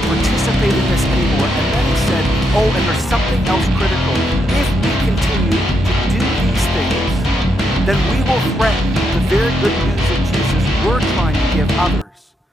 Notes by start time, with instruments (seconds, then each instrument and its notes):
Already playing: distorted electric guitar D2 A2 D3
0.02 picked electric bass D1, snare, crash
0.19 picked electric bass C1, distorted electric guitar C2 G2 C3, kick, crash
0.37 picked electric bass C1, crash
0.54 picked electric bass C1, kick, crash
0.70 picked electric bass C1, snare, crash
0.88 picked electric bass C1, kick, crash
1.05 picked electric bass C1, kick, crash
1.23 picked electric bass C1, kick, crash
1.39 picked electric bass C1, distorted electric guitar C2 G2 C3, snare, crash
1.55 picked electric bass C1, distorted electric guitar C2 G2 C3, crash
1.73 picked electric bass C1, kick, crash
1.91 picked electric bass C1, kick, crash
2.07 picked electric bass C1, snare, crash
2.25 picked electric bass C1, kick, crash
2.42 picked electric bass C1, kick, crash
2.59 kick, crash
2.75 picked electric bass C1, distorted electric guitar C2 G2 C3, snare
2.94 picked electric bass A#1, floor tom
3.11 picked electric bass B0, distorted electric guitar B1 F#2 B2, kick, china
3.28 picked electric bass B0, distorted electric guitar B1 F#2, kick
3.45 picked electric bass D1, distorted electric guitar D2 A2 D3, snare, china
3.62 picked electric bass B0, distorted electric guitar B1 F#2, kick
3.80 picked electric bass F1, distorted electric guitar F2 C3 F3, kick, china
4.13 picked electric bass E1, distorted electric guitar E2 B2 E3, snare, china
4.30 picked electric bass B0, distorted electric guitar B1 F#2, kick
4.49 picked electric bass B0, distorted electric guitar B1 F#2 B2, kick, china
4.65 picked electric bass B0, distorted electric guitar B1 F#2, kick
4.83 picked electric bass C1, distorted electric guitar C2 G2 C3, snare, china
5.00 picked electric bass B0, distorted electric guitar B1 F#2, kick
5.17 picked electric bass D1, distorted electric guitar D2 A2 D3, kick, china
5.35 picked electric bass B0, distorted electric guitar B1 F#2, kick
5.51 picked electric bass B0, distorted electric guitar B1 F#2 B2, snare, china
5.69 picked electric bass B0, distorted electric guitar B1 F#2, kick
5.86 picked electric bass B0, distorted electric guitar B1 F#2 B2, kick, china
6.03 picked electric bass B0, distorted electric guitar B1 F#2, kick
6.19 picked electric bass D1, distorted electric guitar D2 A2 D3, snare, china
6.37 picked electric bass B0, distorted electric guitar B1 F#2, kick
6.55 picked electric bass F1, distorted electric guitar F2 C3 F3, kick, china
6.90 picked electric bass E1, distorted electric guitar E2 B2 E3, snare, china
7.08 picked electric bass B0, distorted electric guitar B1 F#2, kick
7.25 picked electric bass B0, distorted electric guitar B1 F#2 B2, kick, china
7.42 picked electric bass B0, distorted electric guitar B1 F#2, kick
7.58 picked electric bass C1, distorted electric guitar C2 G2 C3, snare, china
7.76 picked electric bass B0, distorted electric guitar B1 F#2, kick
7.93 picked electric bass D1, distorted electric guitar D2 A2 D3, kick, china
8.09 picked electric bass B0, distorted electric guitar B1 F#2, kick
8.26 picked electric bass B0, distorted electric guitar B1 F#2 B2, high tom
8.44 picked electric bass B0, distorted electric guitar B1 F#2, snare
8.62 picked electric bass B0, distorted electric guitar B1 F#2 B2, kick, crash, china
8.79 picked electric bass B0, distorted electric guitar B1 F#2, kick
8.96 picked electric bass D1, distorted electric guitar D2 A2 D3, snare, china
9.12 picked electric bass B0, distorted electric guitar B1 F#2, kick
9.29 picked electric bass F1, distorted electric guitar F2 C3 F3, kick, china
9.64 picked electric bass E1, distorted electric guitar E2 B2 E3, snare, china
9.81 picked electric bass B0, distorted electric guitar B1 F#2, kick
9.98 picked electric bass B0, distorted electric guitar B1 F#2 B2, kick, china
10.16 picked electric bass B0, distorted electric guitar B1 F#2, kick
10.32 picked electric bass C1, distorted electric guitar C2 G2 C3, snare, china
10.50 picked electric bass B0, distorted electric guitar B1 F#2, kick
10.66 picked electric bass D1, distorted electric guitar D2 A2 D3, kick, china
10.83 picked electric bass B0, distorted electric guitar B1 F#2, kick
11.00 picked electric bass B0, distorted electric guitar B1 F#2 B2, snare, china
11.17 picked electric bass B0, distorted electric guitar B1 F#2, kick
11.33 picked electric bass B0, distorted electric guitar B1 F#2 B2, kick, china
11.52 picked electric bass B0, distorted electric guitar B1 F#2, kick
11.69 picked electric bass D1, distorted electric guitar D2 A2 D3, snare, china
11.85 picked electric bass B0, distorted electric guitar B1 F#2, kick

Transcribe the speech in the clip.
participate in this anymore. And then he said, Oh, and there's something else critical. If we continue to do these things, then we will threaten the very good news of Jesus we're trying to give others.